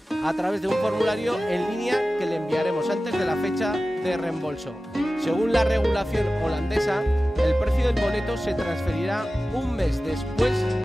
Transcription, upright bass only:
5.54 5.92 C#2 medium
6.00 6.12 C2 medium
6.14 6.39 G#1 medium
6.44 6.69 C#2 medium
6.75 7.00 C#3 medium
7.06 7.30 C#2 medium
7.36 7.61 C#2 medium
7.66 7.96 C2 medium
7.96 8.35 A#1 medium
8.43 8.54 C#2 medium
8.57 8.82 F2 medium
8.87 9.12 G#2 medium
9.34 9.45 A#2 medium
9.48 9.62 A#1 medium
9.65 9.76 C#2 medium
9.78 9.92 A#1 medium
10.08 10.33 F#1 medium
10.39 10.77 G#1 medium

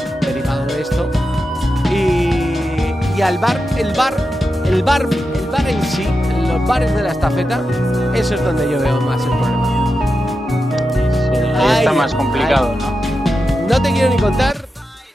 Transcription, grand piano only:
0.00 0.16 D#4 medium
0.22 0.57 B3 medium
0.69 0.86 D#4 medium
0.92 1.09 D#4 medium
1.15 1.50 D#4 medium
1.62 1.79 C#4 medium
1.85 2.20 D#4 medium
2.32 2.50 C#4 medium
2.55 2.73 D#4 medium
2.78 3.13 A#3 medium
3.25 3.42 D#4 medium
3.49 3.84 C#4 medium
3.95 4.13 D#4 medium
4.19 4.36 D#4 medium
4.41 4.77 D#4 medium
4.88 5.05 C#4 medium
5.12 5.47 D#4 medium
5.58 5.76 C#4 medium
5.82 5.99 D#4 medium
6.05 6.40 D#4 medium
6.52 6.69 C#4 medium
6.75 7.10 D#4 medium
7.22 7.39 C#4 medium
7.45 7.62 B3 medium
7.68 8.03 F#4 medium
8.15 8.32 F#4 medium
8.38 8.73 D#4 medium
8.85 9.02 F#4 medium
9.08 9.25 A#4 medium
9.32 9.66 D#4 medium
9.78 9.95 C#4 medium
10.00 10.36 D#4 medium
10.47 10.65 C#4 medium
10.71 10.88 B3 medium
10.95 11.29 F#4 medium
11.42 11.59 F#4 medium
11.65 11.99 D#4 medium
12.11 12.28 F#4 medium
12.34 12.51 A#4 medium
12.57 12.92 D#4 medium
13.03 13.20 C#4 medium
13.26 13.61 C#4 medium
13.73 13.90 C#4 medium
13.96 14.13 A#3 medium
14.18 14.51 F#4 medium

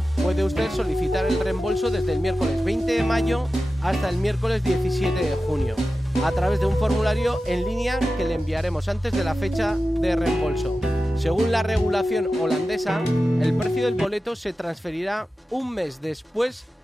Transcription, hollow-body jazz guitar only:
0.57 0.72 D3 medium
0.57 0.73 G#3 medium
0.57 0.73 C#4 medium
0.57 0.73 F#4 medium
2.99 3.33 F#3 soft
2.99 3.33 A#3 soft
2.99 3.33 E4 medium
2.99 3.33 G4 soft
3.93 4.08 A3 soft
3.93 4.09 D4 medium
3.93 4.09 F#4 medium
5.04 5.20 A3 medium
5.04 5.20 D4 medium
5.04 5.21 F#4 medium
8.02 8.36 B3 medium
8.02 8.36 D4 medium
8.02 8.36 F4 medium
10.26 10.60 F#3 medium
10.26 10.60 A3 medium
10.26 10.61 E4 medium
10.26 10.61 G#4 medium
10.83 11.16 G3 soft
10.83 11.16 B3 medium
10.83 11.17 E4 medium
12.88 13.58 E3 medium
12.88 13.58 A3 medium
12.88 13.59 D4 medium
13.99 14.05 E3 medium
13.99 14.05 A3 medium
13.99 14.05 D4 medium

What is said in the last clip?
Puede usted solicitar el reembolso desde el miércoles 20 de mayo hasta el miércoles 17 de junio, a través de un formulario en línea que le enviaremos antes de la fecha de reembolso. Según la regulación holandesa, el precio del boleto se transferirá un mes después